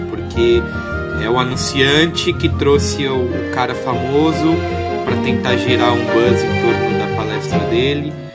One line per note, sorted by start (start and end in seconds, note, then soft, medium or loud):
0.00 0.36 F2 medium
0.00 0.14 C3 soft
0.00 0.17 C3 medium
0.00 0.15 F3 soft
0.00 0.15 G#3 soft
0.00 0.17 G#3 medium
0.00 0.13 C4 soft
0.00 0.17 C4 medium
0.00 0.36 C4 soft
0.00 0.14 F4 soft
0.00 0.17 F4 medium
0.00 0.72 F4 soft
0.00 0.36 G#4 soft
0.14 0.23 F1 medium
0.14 0.22 F2 soft
0.14 0.36 C3 soft
0.14 0.34 F3 soft
0.14 0.35 G#3 soft
0.14 0.34 C4 soft
0.14 0.33 F4 soft
0.34 0.42 D#2 medium
0.34 0.89 D#3 soft
0.34 1.55 D#3 medium
0.34 0.54 F3 soft
0.34 0.89 G3 medium
0.34 0.54 G3 medium
0.34 0.89 A#3 medium
0.34 0.52 D#4 soft
0.34 0.89 F4 medium
0.34 0.52 F4 soft
0.34 1.54 G4 soft
0.34 0.70 A#4 medium
0.34 0.71 A#4 medium
0.34 1.53 F6 medium
0.53 0.61 D#2 soft
0.53 0.73 F3 soft
0.53 0.74 G3 soft
0.53 0.70 D#4 soft
0.53 1.70 D#4 soft
0.53 0.70 F4 soft
0.71 0.81 D#2 soft
0.71 0.93 F3 soft
0.71 0.90 D#4 soft
0.71 0.90 F4 soft
0.71 1.12 F4 soft
0.71 0.95 D5 medium
0.71 0.93 D5 medium
0.75 0.93 G3 soft
0.91 1.00 D#2 soft
0.91 1.01 D#2 soft
0.91 1.51 D#3 soft
0.91 1.13 F3 soft
0.91 1.52 G3 soft
0.91 1.12 G3 soft
0.91 1.51 A#3 soft
0.91 1.10 D#4 soft
0.91 1.10 F4 soft
0.91 1.51 F4 soft
0.91 1.54 G4 soft
0.91 1.23 D#5 medium
0.91 1.22 D#5 medium
1.11 1.21 D#2 soft
1.11 1.33 F3 soft
1.11 1.33 G3 soft
1.11 1.32 D#4 soft
1.11 1.32 F4 soft
1.11 1.91 F4 soft
1.23 1.34 G#4 medium
1.23 1.33 G#4 soft
1.32 1.40 D#2 soft
1.32 1.41 D#2 soft
1.32 1.53 F3 soft
1.32 1.53 G3 soft
1.32 1.54 A#3 soft
1.32 1.52 D#4 soft
1.32 1.52 F4 soft
1.32 1.53 G4 soft
1.51 1.61 F1 soft
1.51 1.61 F2 soft
1.51 1.59 F2 soft
1.51 2.50 D#3 soft
1.51 2.71 F3 soft
1.51 1.73 F3 soft
1.51 2.52 G#3 soft
1.51 1.73 G#3 soft
1.51 2.53 C4 soft
1.51 1.72 D#4 soft
1.51 2.52 F4 medium
1.51 2.51 F4 soft
1.51 1.73 F4 soft
1.51 2.53 G#4 soft
1.51 2.08 D#6 soft
1.60 1.67 F2 soft
1.68 1.75 F2 soft
1.68 2.73 D#4 soft
1.73 1.81 F1 soft
1.73 1.81 F2 soft
1.73 1.92 F3 soft
1.73 1.92 G#3 soft
1.73 1.91 D#4 soft
1.73 1.91 F4 soft
1.77 1.83 F2 soft
1.85 1.91 F2 soft
1.92 2.01 F1 soft
1.92 1.98 F2 soft
1.92 2.00 F2 soft
1.92 2.11 F3 soft
1.92 2.11 G#3 soft
1.92 2.12 D#4 soft
1.92 2.31 F4 soft
1.92 2.11 F4 soft
1.99 2.06 F2 soft
2.07 2.14 F2 soft
2.12 2.20 F1 soft
2.12 2.20 F2 soft
2.12 2.21 F2 soft
2.12 2.31 F3 soft
2.12 2.31 G#3 soft
2.12 2.31 D#4 soft
2.12 2.32 F4 soft
2.12 2.90 G#4 soft
2.12 2.35 D#6 soft
2.22 2.29 F2 soft
2.30 2.40 F1 soft
2.30 2.37 F2 soft
2.30 2.41 F2 soft
2.30 2.52 F3 soft
2.30 2.51 G#3 soft
2.30 2.52 D#4 soft
2.30 2.80 F4 soft
2.30 2.52 F4 soft
2.34 2.42 F2 medium
2.34 2.52 F6 soft
2.44 2.50 F2 medium
2.52 2.60 F1 soft
2.52 2.58 F2 medium
2.52 2.60 F2 soft
2.52 2.72 F3 soft
2.52 2.72 G#3 soft
2.52 3.80 C4 soft
2.52 2.72 D#4 soft
2.52 2.72 F4 soft
2.52 2.59 D6 soft
2.59 2.66 F2 medium
2.70 2.81 F2 medium
2.70 3.90 F3 medium
2.70 3.08 G#3 medium
2.70 3.09 G#3 medium
2.70 3.08 G#4 medium
2.70 2.90 G#4 medium
2.70 3.12 G#4 medium
2.70 3.09 G#4 medium
2.70 2.90 C5 medium
2.81 3.71 F4 soft
2.91 3.00 F2 soft
2.91 3.60 G#4 soft
2.91 3.00 G#4 soft
2.91 3.00 C5 soft
3.01 4.20 C5 soft
3.10 3.20 F2 soft
3.10 3.18 C3 medium
3.10 3.19 G#3 medium
3.10 3.31 C4 medium
3.10 3.20 G#4 soft
3.10 3.32 C5 medium
3.10 3.19 C5 medium
3.10 3.31 C5 medium
3.10 3.20 C5 soft
3.10 3.50 F5 soft
3.20 3.40 G#5 soft
3.31 3.40 F2 medium
3.31 3.70 D4 medium
3.31 3.71 D4 medium
3.31 3.50 G#4 medium
3.31 3.93 A#4 medium
3.31 3.50 C5 medium
3.31 3.70 D5 medium
3.31 3.71 D5 medium
3.31 3.72 D5 medium
3.31 4.50 C6 medium
3.41 4.40 G#5 soft
3.51 3.60 F2 soft
3.51 3.59 G#4 medium
3.51 3.59 C5 soft
3.51 4.30 F5 medium
3.62 4.11 G#4 soft
3.70 3.78 C3 medium
3.70 3.78 G#3 medium
3.70 3.91 C4 medium
3.70 3.92 C4 medium
3.70 4.00 F4 soft
3.70 3.90 C5 medium
3.70 3.91 C5 medium
3.70 3.78 C5 medium
3.70 3.91 C5 medium
3.82 4.98 C4 soft
3.91 4.00 F2 medium
3.91 5.10 F3 medium
3.91 5.08 F4 medium
3.91 5.06 F4 medium
3.91 4.10 G#4 medium
3.91 4.52 G#4 medium
3.91 4.10 C5 medium
3.91 5.05 F5 medium
3.91 5.08 F5 medium
3.91 5.06 F5 medium
4.11 4.20 F2 soft
4.11 4.19 G#4 soft
4.11 4.79 G#4 soft
4.11 4.19 C5 soft
4.21 5.10 C5 soft
4.30 4.38 F2 medium
4.30 4.37 C3 medium
4.30 4.37 G#3 medium
4.30 4.38 G#4 medium
4.30 4.38 C5 soft
4.30 4.38 C5 medium
4.41 4.59 G#5 medium
4.49 4.58 F2 medium
4.49 4.68 G#4 medium
4.49 4.68 C5 medium
4.49 5.10 C6 medium
4.61 5.10 G#5 medium
4.69 4.77 F2 soft
4.69 4.77 G#4 medium
4.69 4.90 A#4 medium
4.69 4.77 C5 medium
4.81 5.10 G#4 medium
4.89 4.95 C3 medium
4.89 4.96 G#3 medium
4.89 5.10 F4 soft
4.89 5.10 G#4 medium
4.89 4.96 C5 medium
5.07 5.16 G2 medium
5.07 6.27 G2 medium
5.07 5.46 A#3 medium
5.07 5.46 A#3 loud
5.07 5.26 G4 medium
5.07 6.26 G4 medium
5.07 5.49 A#4 medium
5.07 5.26 A#4 medium
5.07 5.47 A#4 medium
5.18 6.06 A#3 medium
5.28 5.35 G2 medium
5.28 5.35 G4 medium
5.28 5.36 A#4 medium
5.38 6.57 G4 medium
5.47 5.55 G2 medium
5.47 5.54 D3 medium
5.47 5.54 G3 medium
5.47 5.66 D4 medium
5.47 5.67 D4 loud
5.47 5.55 G4 medium
5.47 5.55 A#4 medium
5.47 5.54 A#4 medium
5.47 5.68 D5 medium
5.47 5.56 D5 medium
5.47 5.57 D5 medium
5.58 7.54 D6 medium
5.66 5.75 G2 medium
5.66 6.06 D#4 loud
5.66 6.07 D#4 loud
5.66 5.85 G4 medium
5.66 5.85 A#4 medium
5.66 6.07 D#5 loud
5.66 6.07 D#5 medium
5.66 6.89 G5 medium
5.76 6.78 D5 medium
5.86 5.96 G2 medium
5.86 5.94 G4 medium
5.86 5.95 A#4 medium
5.86 6.67 A#4 medium
5.97 6.47 D4 medium
6.05 6.14 D3 medium
6.05 6.14 G3 medium
6.05 6.36 A#3 medium
6.05 6.26 D4 loud
6.05 6.27 D4 medium
6.05 6.14 A#4 medium
6.05 6.27 D5 medium
6.05 6.26 D5 medium
6.05 6.28 D5 loud
6.18 7.42 D3 medium
6.26 6.35 G2 loud
6.26 7.54 G2 medium
6.26 6.45 G4 medium
6.26 7.52 G4 loud
6.26 7.49 G4 loud
6.26 6.46 A#4 medium
6.26 6.47 A#4 loud
6.26 7.52 G5 loud
6.26 7.21 G5 loud
6.26 7.50 G5 loud
6.38 7.31 A#3 medium
6.46 6.56 G2 medium
6.46 7.20 D4 medium
6.46 6.54 G4 medium
6.46 6.55 A#4 medium
6.46 6.67 C5 medium
6.58 7.54 G4 medium
6.67 6.77 G2 medium
6.67 6.75 D3 medium
6.67 6.75 G3 medium
6.67 6.76 G4 medium
6.67 6.75 A#4 medium
6.67 6.76 A#4 medium
6.67 6.90 D5 medium
6.79 6.99 D5 medium
6.88 6.96 G2 loud
6.88 7.08 G4 medium
6.88 7.20 A#4 medium
6.88 7.08 A#4 medium
6.88 7.54 G5 medium
7.01 7.54 D5 medium
7.10 7.19 G2 medium
7.10 7.19 G4 medium
7.10 7.54 A#4 medium
7.10 7.19 A#4 medium
7.21 7.54 D4 medium
7.30 7.38 D3 medium
7.30 7.38 G3 medium
7.30 7.54 A#3 medium
7.30 7.38 A#4 medium
7.43 7.54 D3 medium
7.49 7.75 F2 medium
7.49 7.71 F2 medium
7.49 7.68 C3 medium
7.49 7.76 F3 medium
7.49 7.75 F3 medium
7.49 7.68 G#3 medium
7.49 7.75 C4 medium
7.49 7.76 C4 medium
7.49 7.69 F4 loud
7.49 7.70 C5 medium
7.49 7.75 F5 medium
7.53 7.76 F2 medium
7.53 7.75 F4 medium
7.53 7.76 G#4 medium
7.53 7.75 G#4 medium
7.53 7.76 F5 medium